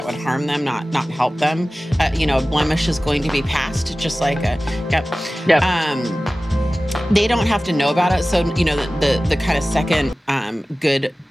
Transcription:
Already playing: analog synth pad E3 A3 G4 C5, synth texture A4
0.09 shaker
0.54 shaker
0.92 shaker
1.00 shaker
1.15 shaker
1.38 shaker
1.46 shaker
1.92 808-style bass A1, kick, sub drop, shaker
2.07 analog synth pad A3
2.15 cabasa
2.24 analog synth pad C5
2.35 analog synth pad G4, shaker
2.61 808-style bass A1, kick, clap, cabasa
2.76 shaker
2.84 shaker
2.99 808-style bass E1
3.07 kick, cabasa
3.22 shaker
3.30 clap, shaker
3.44 kick
3.53 cross-stick, cabasa
3.75 kick, shaker
3.99 cabasa
4.22 shaker
4.36 cross-stick
4.44 808-style bass A1, kick, cabasa
4.59 shaker
4.67 cross-stick, shaker
4.90 kick, cabasa
5.05 shaker
5.13 clap, shaker
5.36 cabasa
5.59 kick, shaker
5.82 cabasa
6.05 shaker
6.27 808-style bass A1, kick, clap, cabasa
6.42 shaker
6.50 808-style bass C2, shaker
6.73 kick, cabasa
6.88 shaker
6.96 clap, shaker
7.11 kick
7.19 cross-stick, cabasa
7.41 kick, shaker
7.64 cabasa
7.87 shaker
8.02 cross-stick
8.10 808-style bass A1, kick, cabasa
8.25 shaker
8.33 cross-stick, shaker
8.56 808-style bass G1, kick, cabasa
8.71 shaker
8.79 clap, shaker
9.02 808-style bass C2, cabasa
9.25 808-style bass A1, kick, shaker
9.48 cabasa
9.57 analog synth pad B4
9.71 shaker
9.93 808-style bass A1, kick, clap, cabasa
10.08 shaker

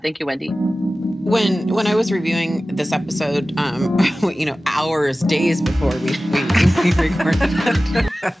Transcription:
0.48 tine electric piano F#3 G#3 B3 D#4
1.29 tine electric piano F#3 G#3
1.34 tine electric piano B3 F#4
3.81 tine electric piano F#3 G#3 B3
3.85 tine electric piano F4
5.21 tine electric piano F3 G#3
5.26 tine electric piano C#4 D#4
5.66 808-style bass C#2, kick, ride
5.91 ride
6.08 ride
6.33 snare
6.50 808-style bass F2, snare, ride
6.75 snare
6.91 kick, ride
7.15 tine electric piano F3 G#3 C#4 D#4
7.33 kick, ride
7.58 snare
7.75 kick, ride
7.96 808-style bass G#1, tine electric piano F3 G#3
8.02 tine electric piano C#4 G#4

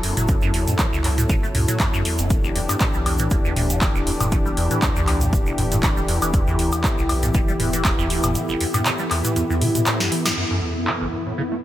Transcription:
Already playing: sub bass E1, analog synth pad F#3 E4 A4, ambient pad B3 E4 A4 C#5
0.03 acid bass F#2, open hi-hat
0.17 sub bass F#1, acid bass F#3, closed hi-hat, mid tom, shaker
0.28 acid bass F#2, kick, closed hi-hat, shaker
0.41 acid bass F#2, shaker
0.54 sub bass F#1, acid bass E2, open hi-hat
0.67 acid bass F#2, closed hi-hat, mid tom, shaker
0.79 acid bass F#3, kick, clap, closed hi-hat, shaker
0.93 acid bass F#1, sub bass C#2, shaker
1.04 acid bass F#2, clap, open hi-hat
1.18 acid bass A2, closed hi-hat, mid tom, shaker
1.29 sub bass F#1, acid bass C#3, kick, closed hi-hat, shaker
1.43 acid bass A3, shaker
1.55 sub bass C#2, acid bass F#2, mid tom, open hi-hat
1.68 acid bass F#3, closed hi-hat, mid tom, shaker
1.80 acid bass F#2, kick, clap, closed hi-hat, shaker
1.93 sub bass F#1, acid bass F#2, shaker
2.05 acid bass E2, open hi-hat
2.18 sub bass E1, acid bass F#2, closed hi-hat, shaker
2.30 acid bass E3, analog synth pad E3 D4 G4, ambient pad B3, kick, closed hi-hat, shaker
2.41 acid bass E1, ambient pad E4, shaker
2.56 sub bass E1, acid bass E2, open hi-hat
2.69 acid bass G2, closed hi-hat, high woodblock, shaker
2.80 acid bass B2, kick, clap, closed hi-hat, shaker
2.94 sub bass B1, acid bass G3, shaker
3.06 acid bass E2, open hi-hat, high woodblock
3.18 acid bass E3, closed hi-hat, mid tom, shaker
3.31 sub bass E1, acid bass E2, ambient pad D5, kick, closed hi-hat, shaker
3.45 acid bass E2, shaker
3.56 sub bass E1, acid bass D2, mid tom, open hi-hat
3.70 acid bass E2, closed hi-hat, shaker
3.81 acid bass E3, kick, clap, closed hi-hat, shaker
3.95 sub bass D1, acid bass E1, shaker
4.07 acid bass E2, open hi-hat
4.20 sub bass E1, acid bass G2, closed hi-hat, mid tom, high woodblock, shaker
4.32 acid bass B2, kick, closed hi-hat, shaker
4.46 acid bass G3, shaker
4.57 sub bass E1, acid bass E2, open hi-hat
4.71 acid bass E3, closed hi-hat, mid tom, shaker
4.82 acid bass E2, kick, clap, closed hi-hat, shaker
4.96 sub bass B1, acid bass E2, shaker
5.07 acid bass D2, clap, open hi-hat, high woodblock
5.21 acid bass E2, closed hi-hat, mid tom, shaker
5.33 sub bass E1, acid bass E3, kick, closed hi-hat, shaker
5.46 acid bass E1, shaker
5.58 sub bass E1, acid bass E2, mid tom, open hi-hat
5.72 acid bass G2, closed hi-hat, mid tom, shaker
5.83 acid bass B2, kick, clap, closed hi-hat, shaker
5.97 sub bass D1, acid bass G3, shaker
6.08 acid bass E2, open hi-hat
6.22 sub bass E1, acid bass E3, closed hi-hat, high woodblock, shaker
6.34 acid bass E2, analog synth pad E4, kick, closed hi-hat, shaker
6.47 acid bass E2, shaker
6.59 sub bass E1, acid bass D2, open hi-hat
6.72 acid bass E2, closed hi-hat, high woodblock, shaker
6.84 acid bass E3, kick, clap, closed hi-hat, shaker
6.98 acid bass E1, sub bass B1, ambient pad E5, shaker
7.09 acid bass E2, open hi-hat, high woodblock
7.23 acid bass G2, closed hi-hat, mid tom, shaker
7.34 sub bass E1, acid bass B2, kick, closed hi-hat, shaker
7.48 acid bass G3, shaker
7.60 sub bass E1, acid bass E2, mid tom, open hi-hat
7.73 acid bass E3, closed hi-hat, shaker
7.85 acid bass E2, kick, clap, closed hi-hat, shaker
7.99 sub bass D1, acid bass E2, shaker
8.10 acid bass D2, open hi-hat
8.23 sub bass E1, acid bass E2, closed hi-hat, mid tom, high woodblock, shaker
8.35 acid bass E3, closed hi-hat, shaker
8.49 acid bass E1, shaker
8.61 acid bass E2, open hi-hat
8.74 acid bass G2, closed hi-hat, mid tom, high woodblock, shaker
8.86 acid bass B2, clap, closed hi-hat, shaker
8.98 acid bass G3, shaker
9.11 acid bass E2, clap, open hi-hat, high woodblock
9.24 acid bass E3, closed hi-hat, mid tom, shaker
9.36 acid bass E2, closed hi-hat, shaker
9.50 acid bass E2, shaker
9.61 acid bass E3, mid tom, open hi-hat
9.75 acid bass B2, closed hi-hat, mid tom, shaker
9.86 acid bass A2, clap, closed hi-hat, shaker
10.00 acid bass F#2, snare, shaker
10.12 acid bass E3, open hi-hat
10.25 acid bass F#2, snare, closed hi-hat, high woodblock, shaker
10.37 acid bass F#2, analog synth pad F#2 E3 A4, ambient pad F#3
10.51 acid bass F#2
10.62 acid bass E2
10.76 acid bass F#2
10.87 acid bass F#3, clap
10.99 acid bass F#1, ambient pad A4 C#5
11.13 acid bass F#2
11.26 acid bass A2
11.38 acid bass C#3
11.52 acid bass A3

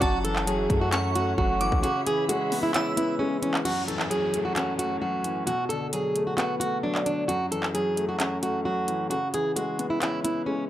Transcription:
Already playing: string section F#4 F#5
0.01 808-style bass F#1, grand piano F#2, steel-string acoustic guitar F#4, string section C#5 E5, synth bell A5, kick, closed hi-hat
0.24 grand piano E3, steel-string acoustic guitar A4, closed hi-hat
0.36 clap
0.47 grand piano F#3, steel-string acoustic guitar G#4, closed hi-hat
0.69 808-style bass F#2, grand piano A3, kick, closed hi-hat
0.81 steel-string acoustic guitar F#4
0.92 grand piano C#4, steel-string acoustic guitar F#4, synth bell C#6, clap, closed hi-hat
1.15 grand piano A3, steel-string acoustic guitar F#4, closed hi-hat
1.38 808-style bass F#1, grand piano F#3, steel-string acoustic guitar F#4, kick
1.61 grand piano E3, synth bell D6, closed hi-hat
1.72 808-style bass C#2, kick
1.83 grand piano C#3, steel-string acoustic guitar F#4, string section G#4 E5 B5, closed hi-hat
2.06 grand piano E3, steel-string acoustic guitar G#4, closed hi-hat
2.29 grand piano G#3, steel-string acoustic guitar F#4, closed hi-hat
2.52 grand piano B3, open hi-hat
2.63 steel-string acoustic guitar E4
2.74 grand piano C#4, steel-string acoustic guitar E4, synth bell E6, clap, closed hi-hat
2.97 grand piano B3, steel-string acoustic guitar E4, closed hi-hat
3.19 grand piano G#3, steel-string acoustic guitar C#4
3.42 grand piano E3, steel-string acoustic guitar C#4, closed hi-hat
3.54 clap
3.65 grand piano F#2, steel-string acoustic guitar F#4, closed hi-hat, crash, downlifter
3.88 grand piano E3, steel-string acoustic guitar A4, closed hi-hat
3.99 clap
4.10 grand piano F#3, steel-string acoustic guitar G#4, closed hi-hat
4.34 grand piano A3, closed hi-hat
4.45 steel-string acoustic guitar F#4
4.56 grand piano C#4, steel-string acoustic guitar F#4, clap, closed hi-hat
4.79 grand piano A3, steel-string acoustic guitar F#4, closed hi-hat
5.01 grand piano F#3, steel-string acoustic guitar F#4
5.24 grand piano E3, closed hi-hat
5.47 grand piano B2, steel-string acoustic guitar F#4, closed hi-hat
5.69 grand piano D3, steel-string acoustic guitar A4, closed hi-hat
5.93 grand piano F#3, steel-string acoustic guitar G#4, closed hi-hat
6.15 grand piano A3, closed hi-hat
6.27 steel-string acoustic guitar F#4
6.37 grand piano B3, steel-string acoustic guitar F#4, clap, closed hi-hat
6.60 grand piano A3, steel-string acoustic guitar F#4, closed hi-hat
6.83 grand piano F#3, steel-string acoustic guitar D4
6.95 clap
7.06 grand piano D3, steel-string acoustic guitar D4, closed hi-hat
7.28 grand piano F#2, steel-string acoustic guitar F#4, closed hi-hat
7.51 grand piano E3, steel-string acoustic guitar A4, closed hi-hat
7.63 clap
7.74 grand piano F#3, steel-string acoustic guitar G#4, closed hi-hat
7.97 grand piano A3, closed hi-hat
8.09 steel-string acoustic guitar F#4
8.20 grand piano C#4, steel-string acoustic guitar F#4, clap, closed hi-hat
8.42 grand piano A3, steel-string acoustic guitar F#4, closed hi-hat
8.65 grand piano F#3, steel-string acoustic guitar F#4
8.88 grand piano E3, closed hi-hat
9.10 grand piano C#3, steel-string acoustic guitar F#4, closed hi-hat
9.33 grand piano E3, steel-string acoustic guitar G#4, closed hi-hat
9.56 grand piano G#3, steel-string acoustic guitar F#4, closed hi-hat
9.79 grand piano B3, closed hi-hat
9.90 steel-string acoustic guitar E4
10.02 grand piano C#4, steel-string acoustic guitar E4, clap, closed hi-hat
10.24 grand piano B3, steel-string acoustic guitar E4, closed hi-hat
10.46 grand piano G#3, steel-string acoustic guitar C#4

